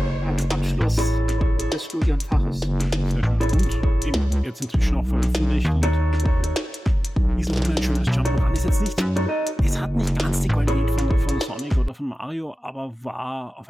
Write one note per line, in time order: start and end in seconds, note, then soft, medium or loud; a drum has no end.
0.00 0.78 F#1 loud
0.39 snare soft
0.39 closed hi-hat medium
0.50 snare loud
0.81 1.70 A1 loud
0.98 1.38 E4 medium
0.98 1.38 G#4 medium
0.98 1.38 A4 medium
0.98 1.38 C#5 loud
0.98 closed hi-hat medium
1.29 snare soft
1.29 closed hi-hat medium
1.40 1.56 E4 medium
1.40 1.56 G#4 medium
1.40 1.56 A4 medium
1.40 1.56 C#5 medium
1.40 kick loud
1.59 1.71 E4 medium
1.59 1.71 G#4 medium
1.59 1.71 A4 medium
1.59 1.71 C#5 medium
1.59 closed hi-hat medium
1.72 snare loud
1.90 closed hi-hat medium
2.02 kick loud
2.02 snare soft
2.20 closed hi-hat medium
2.32 3.21 F#1 medium
2.32 kick loud
2.62 snare medium
2.81 snare soft
2.81 closed hi-hat medium
2.83 snare soft
2.86 snare soft
2.89 snare soft
2.92 snare loud
3.11 closed hi-hat soft
3.23 4.12 A1 medium
3.40 3.51 E4 medium
3.40 3.51 G#4 medium
3.40 3.51 A4 medium
3.40 3.51 C#5 medium
3.40 closed hi-hat soft
3.43 closed hi-hat soft
3.49 3.80 E4 medium
3.49 3.80 G#4 medium
3.49 kick loud
3.49 closed hi-hat soft
3.53 3.80 A4 medium
3.53 3.80 C#5 medium
3.53 closed hi-hat soft
3.59 closed hi-hat medium
3.63 closed hi-hat medium
3.72 closed hi-hat medium
3.83 4.09 E4 medium
3.83 4.09 G#4 medium
3.83 4.09 A4 medium
3.83 4.09 C#5 medium
3.83 kick loud
4.02 closed hi-hat medium
4.14 4.42 C#2 loud
4.14 snare loud
4.32 closed hi-hat medium
4.62 closed hi-hat medium
4.74 5.63 B1 loud
4.74 kick loud
5.23 snare soft
5.23 closed hi-hat medium
5.35 snare loud
5.65 6.54 D#2 loud
5.83 6.23 D#4 medium
5.83 6.23 F#4 medium
5.83 6.23 A4 medium
5.83 6.23 C#5 loud
5.83 closed hi-hat medium
6.14 snare soft
6.20 closed hi-hat medium
6.25 6.41 D#4 medium
6.25 6.41 F#4 medium
6.25 6.41 A4 medium
6.25 6.41 C#5 medium
6.25 kick loud
6.43 6.56 D#4 medium
6.43 6.56 F#4 medium
6.43 6.56 A4 medium
6.43 6.56 C#5 medium
6.43 closed hi-hat medium
6.56 snare loud
6.74 closed hi-hat medium
6.86 kick loud
6.86 snare soft
7.05 closed hi-hat medium
7.16 8.05 B1 loud
7.16 kick loud
7.47 snare soft
7.50 snare soft
7.53 snare soft
7.56 snare soft
7.62 snare medium
7.65 snare soft
7.65 closed hi-hat medium
7.77 snare loud
7.95 closed hi-hat soft
8.07 8.66 B1 medium
8.25 8.36 D#4 medium
8.25 8.36 F#4 medium
8.25 8.36 A4 medium
8.25 8.36 C#5 medium
8.25 closed hi-hat medium
8.37 8.65 D#4 medium
8.37 8.65 F#4 medium
8.37 8.65 A4 medium
8.37 8.65 C#5 medium
8.37 kick loud
8.56 closed hi-hat medium
8.68 8.86 D#4 medium
8.68 8.86 F#4 medium
8.68 8.86 A4 medium
8.68 8.86 C#5 loud
8.68 kick loud
8.86 closed hi-hat medium
8.98 9.27 F#2 loud
8.98 snare loud
9.16 9.27 D#4 medium
9.16 9.27 F#4 medium
9.16 9.27 A4 medium
9.16 9.27 C#5 medium
9.16 closed hi-hat medium
9.28 9.47 D#4 medium
9.28 9.47 F#4 medium
9.28 9.47 A4 medium
9.28 9.47 D#5 medium
9.47 closed hi-hat medium
9.59 10.48 F#1 loud
9.59 kick loud
10.07 snare soft
10.07 closed hi-hat medium
10.20 snare loud
10.49 11.39 A1 medium
10.67 11.07 E4 medium
10.67 11.08 G#4 medium
10.67 11.08 A4 medium
10.67 11.08 C#5 loud
10.67 closed hi-hat medium
10.99 snare soft
10.99 closed hi-hat medium
11.10 11.26 E4 medium
11.10 11.26 G#4 medium
11.10 11.26 A4 medium
11.10 11.26 C#5 medium
11.10 kick loud
11.28 11.41 E4 medium
11.28 11.41 G#4 medium
11.28 11.41 A4 medium
11.28 11.41 C#5 medium
11.28 closed hi-hat medium
11.41 snare loud
11.59 closed hi-hat soft
11.71 kick loud
11.71 snare soft